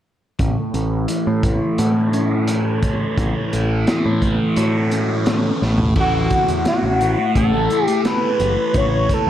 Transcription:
0.39 0.55 A1 medium
0.39 3.18 A2 medium
0.39 kick medium
0.39 closed hi-hat medium
0.74 1.05 A1 medium
0.74 1.44 A3 soft
0.74 closed hi-hat soft
1.08 3.86 E3 soft
1.08 closed hi-hat medium
1.27 1.42 A2 medium
1.43 1.59 A1 medium
1.43 2.47 A3 soft
1.43 kick medium
1.43 closed hi-hat soft
1.78 3.04 A2 medium
1.78 3.53 F#4 medium
1.78 closed hi-hat medium
2.13 2.82 C#4 soft
2.13 closed hi-hat soft
2.47 3.51 A3 medium
2.47 closed hi-hat medium
2.83 4.57 C#4 soft
2.83 kick medium
2.83 closed hi-hat medium
3.17 3.33 A1 medium
3.17 4.92 A2 medium
3.17 kick medium
3.17 closed hi-hat medium
3.52 3.84 A1 medium
3.52 4.20 A3 medium
3.52 closed hi-hat soft
3.86 5.61 E3 medium
3.86 snare medium
3.86 closed hi-hat medium
4.06 4.21 A2 medium
4.21 4.38 A1 medium
4.21 5.26 A3 medium
4.21 kick medium
4.21 closed hi-hat soft
4.56 5.51 A2 medium
4.56 5.61 F#4 medium
4.56 closed hi-hat medium
4.91 5.62 C#4 medium
4.91 closed hi-hat soft
5.26 5.62 A3 medium
5.26 snare medium
5.26 closed hi-hat medium
5.62 5.93 A1 medium
5.62 5.94 A2 medium
5.62 snare soft
5.78 floor tom medium
5.96 6.27 A1 medium
5.96 6.66 A2 medium
5.96 6.66 E3 medium
5.96 6.68 A3 medium
5.96 kick medium
5.96 crash medium
6.00 6.64 F#4 medium
6.30 kick medium
6.30 closed hi-hat medium
6.48 6.64 E2 medium
6.48 closed hi-hat medium
6.65 6.99 A2 medium
6.65 7.00 E3 medium
6.65 7.02 A3 medium
6.65 7.32 F#4 medium
6.65 snare medium
6.65 closed hi-hat medium
6.83 7.14 A1 medium
7.00 7.52 A2 medium
7.00 7.18 E3 medium
7.00 7.18 A3 medium
7.00 closed hi-hat soft
7.19 muted distorted electric guitar stroke soft
7.36 7.67 A1 medium
7.36 7.85 A4 medium
7.36 kick medium
7.36 closed hi-hat soft
7.53 7.70 E3 soft
7.53 7.71 A3 medium
7.70 8.03 A2 medium
7.70 7.86 E3 medium
7.70 7.87 A3 medium
7.70 closed hi-hat soft
7.85 8.08 G4 medium
7.85 muted distorted electric guitar stroke soft
7.85 closed hi-hat soft
8.04 8.37 A2 medium
8.04 8.21 E3 medium
8.04 8.21 A3 medium
8.04 8.79 B4 medium
8.04 snare medium
8.04 closed hi-hat medium
8.21 8.38 E3 soft
8.21 8.40 A3 medium
8.38 8.55 F#1 medium
8.38 8.71 A2 medium
8.38 8.56 E3 medium
8.38 8.55 A3 medium
8.38 closed hi-hat soft
8.56 8.72 E3 soft
8.56 8.74 A3 medium
8.73 9.06 A1 medium
8.73 9.29 A2 medium
8.73 9.29 E3 medium
8.73 9.29 A3 medium
8.73 kick medium
8.73 closed hi-hat medium
8.77 9.15 C#5 medium
9.09 kick medium
9.09 closed hi-hat soft
9.13 9.29 A4 medium

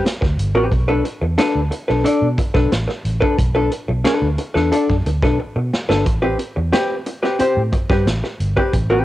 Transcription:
0.05 muted hollow-body jazz guitar stroke medium
0.05 snare loud
0.05 closed hi-hat medium
0.21 0.36 D2 medium
0.21 muted hollow-body jazz guitar stroke medium
0.21 kick medium
0.21 snare soft
0.38 0.54 G1 loud
0.38 closed hi-hat medium
0.54 0.69 A1 medium
0.54 0.71 C4 medium
0.54 0.71 G4 medium
0.54 0.71 B4 medium
0.71 1.00 B1 loud
0.71 muted hollow-body jazz guitar stroke soft
0.71 kick loud
0.71 closed hi-hat medium
0.88 1.04 D4 medium
0.88 1.04 A4 medium
0.88 1.04 B4 medium
1.05 muted hollow-body jazz guitar stroke medium
1.05 closed hi-hat medium
1.22 1.36 E2 medium
1.22 muted hollow-body jazz guitar stroke medium
1.38 1.59 D4 loud
1.38 1.59 A4 medium
1.38 1.60 B4 loud
1.38 snare loud
1.38 closed hi-hat medium
1.55 1.70 D2 medium
1.71 muted hollow-body jazz guitar stroke soft
1.71 closed hi-hat medium
1.88 2.04 B1 medium
1.88 2.03 D4 medium
1.88 2.03 A4 medium
1.88 2.05 B4 medium
1.88 snare soft
2.04 2.26 D4 medium
2.04 2.26 A4 medium
2.04 2.26 D5 loud
2.04 muted fingered electric bass stroke soft
2.04 closed hi-hat medium
2.22 2.36 B2 medium
2.38 muted hollow-body jazz guitar stroke soft
2.38 kick loud
2.38 closed hi-hat medium
2.54 2.69 B1 loud
2.54 2.71 D4 medium
2.54 2.71 A4 medium
2.54 2.71 B4 medium
2.54 kick loud
2.54 snare soft
2.72 2.86 A1 medium
2.72 muted hollow-body jazz guitar stroke soft
2.72 snare loud
2.72 closed hi-hat medium
2.88 muted hollow-body jazz guitar stroke medium
2.88 snare soft
3.05 3.20 A1 medium
3.05 closed hi-hat medium
3.21 3.37 D4 medium
3.21 3.37 A4 medium
3.21 3.37 B4 medium
3.21 kick loud
3.38 3.68 B1 loud
3.38 muted hollow-body jazz guitar stroke medium
3.38 kick loud
3.38 closed hi-hat medium
3.55 3.70 D4 medium
3.55 3.71 A4 medium
3.55 3.71 B4 medium
3.71 muted hollow-body jazz guitar stroke soft
3.71 closed hi-hat medium
3.88 4.03 B1 medium
3.88 muted hollow-body jazz guitar stroke soft
4.04 4.26 D4 medium
4.04 4.26 A4 medium
4.04 4.27 B4 loud
4.04 snare loud
4.04 closed hi-hat medium
4.22 4.36 D2 loud
4.38 muted hollow-body jazz guitar stroke soft
4.38 closed hi-hat medium
4.54 4.70 E2 medium
4.54 4.70 D4 medium
4.54 4.70 A4 medium
4.54 4.71 B4 medium
4.54 snare soft
4.72 4.93 D4 medium
4.72 4.93 A4 medium
4.72 4.94 D5 medium
4.72 closed hi-hat medium
4.89 5.04 F#2 medium
4.89 kick medium
4.89 snare soft
5.06 5.20 D2 loud
5.06 muted hollow-body jazz guitar stroke soft
5.06 closed hi-hat medium
5.22 5.37 B1 medium
5.22 5.38 D4 medium
5.22 5.38 A4 medium
5.22 5.39 B4 medium
5.22 kick loud
5.22 snare soft
5.39 muted hollow-body jazz guitar stroke soft
5.56 5.70 B2 medium
5.56 muted hollow-body jazz guitar stroke soft
5.73 snare loud
5.89 6.06 G1 loud
5.89 6.05 D4 medium
5.89 6.06 A4 medium
5.89 6.06 B4 medium
5.89 snare medium
6.06 6.35 A1 loud
6.06 muted hollow-body jazz guitar stroke soft
6.06 kick loud
6.06 closed hi-hat medium
6.22 6.38 C4 medium
6.22 6.39 G4 medium
6.22 6.38 B4 medium
6.39 muted hollow-body jazz guitar stroke soft
6.39 closed hi-hat medium
6.56 6.71 E2 loud
6.56 muted hollow-body jazz guitar stroke medium
6.73 6.94 C4 medium
6.73 6.94 G4 loud
6.73 6.94 B4 loud
6.73 snare loud
6.73 closed hi-hat medium
7.06 muted hollow-body jazz guitar stroke soft
7.06 closed hi-hat medium
7.23 7.38 C4 medium
7.23 7.39 G4 medium
7.23 7.40 B4 medium
7.23 snare soft
7.39 7.61 C4 medium
7.39 7.61 G4 loud
7.39 7.61 C5 loud
7.39 muted fingered electric bass stroke soft
7.39 closed hi-hat medium
7.57 7.71 A2 medium
7.72 muted hollow-body jazz guitar stroke soft
7.72 kick loud
7.72 closed hi-hat medium
7.90 8.05 G2 medium
7.90 8.06 C4 medium
7.90 8.06 G4 medium
7.90 8.07 B4 medium
7.90 kick loud
7.90 snare soft
8.06 8.21 A1 medium
8.06 muted hollow-body jazz guitar stroke soft
8.06 snare loud
8.06 closed hi-hat loud
8.24 muted hollow-body jazz guitar stroke medium
8.24 snare soft
8.40 8.55 G1 loud
8.40 closed hi-hat medium
8.57 8.72 C4 medium
8.57 8.73 G4 medium
8.57 8.73 B4 medium
8.57 kick medium
8.73 9.03 A1 loud
8.73 muted hollow-body jazz guitar stroke soft
8.73 kick loud
8.73 closed hi-hat medium
8.90 9.04 C4 medium
8.90 9.04 G4 medium
8.90 9.04 B4 medium

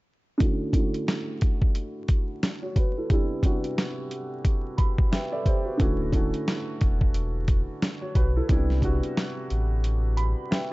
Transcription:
0.38 0.68 D3 medium
0.38 0.69 A3 medium
0.38 0.70 C#4 medium
0.38 0.70 E4 medium
0.38 kick loud
0.38 closed hi-hat medium
0.42 0.71 F#4 medium
0.73 1.89 D3 medium
0.73 1.90 A3 medium
0.73 1.90 C#4 medium
0.73 1.91 E4 medium
0.73 kick medium
0.73 closed hi-hat medium
0.77 1.91 F#4 medium
0.94 closed hi-hat medium
1.08 snare loud
1.08 closed hi-hat medium
1.41 kick medium
1.41 closed hi-hat medium
1.62 kick medium
1.75 closed hi-hat medium
2.08 kick medium
2.08 closed hi-hat medium
2.43 snare loud
2.43 closed hi-hat medium
2.62 2.75 F#4 medium
2.62 2.75 C#5 medium
2.76 2.96 F#4 medium
2.76 2.96 B4 medium
2.76 kick medium
2.76 closed hi-hat medium
2.97 3.12 E4 medium
2.97 3.29 A4 medium
3.09 3.39 C3 medium
3.09 3.40 G3 medium
3.09 3.40 B3 medium
3.09 3.41 D4 medium
3.09 kick loud
3.09 closed hi-hat medium
3.13 3.41 E4 medium
3.41 4.58 C3 medium
3.41 4.59 G3 medium
3.41 4.59 B3 medium
3.41 4.60 D4 medium
3.41 kick medium
3.41 closed hi-hat medium
3.45 4.60 F#4 medium
3.64 closed hi-hat soft
3.78 snare loud
3.78 closed hi-hat medium
4.11 closed hi-hat medium
4.45 kick medium
4.45 closed hi-hat medium
4.78 5.09 B5 medium
4.78 kick medium
4.78 closed hi-hat medium
4.98 kick medium
5.12 5.32 B4 medium
5.12 5.31 E5 medium
5.12 5.31 G5 medium
5.12 snare loud
5.12 closed hi-hat medium
5.32 5.45 A4 medium
5.32 5.45 D5 medium
5.32 5.76 E5 medium
5.46 5.66 G4 medium
5.46 5.65 C5 medium
5.46 kick medium
5.46 closed hi-hat medium
5.64 5.80 F#4 medium
5.64 5.97 B4 medium
5.77 6.31 D1 loud
5.77 6.08 D3 medium
5.77 6.09 A3 medium
5.77 6.09 C#4 medium
5.77 6.10 E4 medium
5.77 kick loud
5.77 closed hi-hat medium
5.82 6.10 F#4 medium
6.12 7.29 D3 medium
6.12 7.29 A3 medium
6.12 7.30 C#4 medium
6.12 7.30 E4 medium
6.12 kick medium
6.12 closed hi-hat medium
6.16 7.31 F#4 medium
6.34 closed hi-hat medium
6.48 snare loud
6.48 closed hi-hat medium
6.81 7.65 E1 medium
6.81 kick medium
6.81 closed hi-hat medium
7.01 kick medium
7.14 closed hi-hat medium
7.48 kick medium
7.48 closed hi-hat medium
7.82 snare loud
7.82 closed hi-hat medium
8.01 8.15 F#4 medium
8.01 8.14 C#5 medium
8.15 8.41 B1 medium
8.15 8.35 F#4 medium
8.15 8.35 B4 medium
8.15 kick medium
8.15 closed hi-hat medium
8.36 8.51 E4 medium
8.36 8.68 A4 medium
8.48 9.00 C2 loud
8.48 8.78 C3 medium
8.48 8.79 G3 medium
8.48 8.79 B3 medium
8.48 8.80 D4 medium
8.48 kick loud
8.48 closed hi-hat medium
8.52 8.80 E4 medium
8.70 snare soft
8.80 9.97 C3 medium
8.80 9.98 G3 medium
8.80 9.98 B3 medium
8.80 9.99 D4 medium
8.80 kick medium
8.80 closed hi-hat medium
8.84 10.00 F#4 medium
9.03 closed hi-hat medium
9.17 snare loud
9.17 closed hi-hat medium
9.50 10.34 A1 medium
9.50 closed hi-hat medium
9.84 closed hi-hat medium
10.17 10.49 B5 medium
10.17 closed hi-hat medium
10.51 10.71 B4 medium
10.51 10.70 E5 medium
10.51 10.70 G5 medium
10.51 snare loud
10.51 closed hi-hat medium

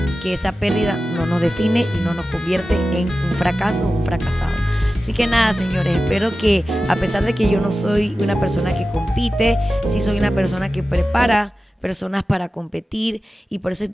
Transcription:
0.07 0.44 E2 medium
0.07 0.42 A#4 loud
0.07 ride medium
0.44 0.82 G#2 medium
0.44 hi-hat pedal medium
0.44 ride medium
0.68 1.18 E3 medium
0.68 1.18 B3 medium
0.68 1.18 D#4 medium
0.68 1.18 F#4 medium
0.68 1.18 B4 loud
0.68 snare medium
0.68 ride medium
0.83 1.18 B2 medium
1.16 1.56 A#2 medium
1.16 1.23 F#4 medium
1.16 hi-hat pedal medium
1.16 ride medium
1.21 1.43 G#4 medium
1.44 2.22 B4 medium
1.44 snare medium
1.56 1.94 G#2 medium
1.56 1.80 A#3 medium
1.56 1.79 D#4 medium
1.56 1.80 G#4 medium
1.56 1.80 B4 medium
1.56 ride medium
1.81 snare medium
1.94 2.07 F#2 medium
1.94 hi-hat pedal soft
1.94 ride medium
2.07 2.20 E2 medium
2.19 2.32 C#2 medium
2.19 2.33 A#4 medium
2.19 ride medium
2.32 2.69 E2 medium
2.32 2.59 G#4 medium
2.32 ride medium
2.56 2.95 F#4 medium
2.56 snare medium
2.69 3.07 D#2 medium
2.69 2.92 F#3 medium
2.69 2.92 B3 medium
2.69 2.92 E4 medium
2.69 2.92 B4 medium
2.69 hi-hat pedal medium
2.69 ride medium
2.93 snare soft
2.93 ride soft
3.07 3.44 C#2 medium
3.07 3.31 G#4 medium
3.07 ride medium
3.31 3.80 B4 medium
3.31 snare medium
3.31 ride medium
3.44 3.81 B1 medium
3.44 hi-hat pedal soft
3.68 4.18 E3 medium
3.68 4.18 A#3 medium
3.68 4.18 D#4 medium
3.68 4.18 F#4 medium
3.68 ride medium
3.83 4.19 G#1 medium
4.07 kick soft
4.20 4.57 E1 medium
4.20 4.44 G#4 medium
4.20 hi-hat pedal medium
4.20 ride medium
4.44 4.93 G#4 medium
4.44 ride soft
4.57 4.95 G#1 medium
4.57 ride medium
4.82 kick medium
4.95 5.08 A#1 medium
4.95 hi-hat pedal medium
4.95 ride medium
5.08 5.20 G#1 medium
5.19 5.32 E1 medium
5.19 5.60 D#5 loud
5.19 snare medium
5.19 ride soft
5.32 5.69 B1 medium
5.32 ride medium
5.45 snare soft
5.58 5.76 B4 medium
5.58 snare soft
5.70 6.07 C#2 medium
5.70 hi-hat pedal medium
5.70 ride medium
5.74 5.96 C#5 loud
5.93 6.06 A3 medium
5.93 6.06 C4 medium
5.93 6.06 D#4 medium
5.93 6.07 F#4 medium
5.93 6.08 B4 medium
5.93 ride soft
6.07 6.44 F2 medium
6.07 ride medium
6.12 6.45 A#4 loud
6.31 snare medium
6.45 6.82 D#2 medium
6.45 hi-hat pedal medium
6.45 ride medium
6.68 6.81 A3 medium
6.68 6.81 C4 medium
6.68 6.81 D#4 medium
6.68 6.81 F#4 medium
6.68 7.42 A4 medium
6.68 ride soft
6.82 7.19 C3 medium
6.82 snare soft
6.96 snare medium
7.07 snare medium
7.20 7.57 B2 loud
7.20 snare medium
7.20 hi-hat pedal soft
7.43 7.92 F3 medium
7.43 7.92 A#3 medium
7.43 7.92 D#4 medium
7.43 7.92 G#4 medium
7.43 kick medium
7.43 crash medium
7.58 7.94 A#2 medium
7.95 8.32 G#2 medium
7.95 hi-hat pedal medium
7.95 ride medium
8.19 8.68 D#3 medium
8.19 8.68 G#3 medium
8.19 8.68 C#4 medium
8.19 8.68 G4 medium
8.19 snare medium
8.19 ride medium
8.32 8.69 C#2 medium
8.32 8.57 G#5 medium
8.32 ride medium
8.56 8.71 C5 medium
8.56 snare soft
8.70 9.07 G#1 medium
8.70 8.95 F5 medium
8.70 snare soft
8.70 hi-hat pedal medium
8.70 ride medium
8.94 9.08 G#5 loud
8.94 kick soft
8.94 ride soft
9.07 9.44 A#1 medium
9.07 9.32 G5 medium
9.07 ride medium
9.33 9.45 D#5 medium
9.44 9.82 G1 medium
9.44 9.69 F5 medium
9.44 hi-hat pedal medium
9.44 ride medium
9.69 9.83 C#5 medium
9.69 ride soft
9.82 10.19 G#1 medium
9.82 10.05 F3 medium
9.82 10.05 A#3 medium
9.82 10.05 D#4 medium
9.82 10.05 G#4 medium
9.82 10.55 C5 medium
9.82 ride medium
10.07 snare soft
10.20 10.57 C2 loud
10.20 10.42 G3 medium
10.20 10.42 C4 medium
10.20 10.42 F4 medium
10.20 10.42 A#4 medium
10.20 hi-hat pedal medium
10.20 ride medium
10.44 snare soft
10.44 ride soft
10.57 10.95 C#2 medium
10.57 ride medium
10.95 11.32 D2 medium
10.95 11.19 C#5 medium
10.95 hi-hat pedal medium
10.95 ride medium
11.19 11.35 G3 medium
11.19 11.35 C4 medium
11.19 11.35 F4 medium
11.19 11.35 A#4 medium
11.19 11.33 E5 medium
11.19 snare medium
11.19 ride soft
11.31 ride medium

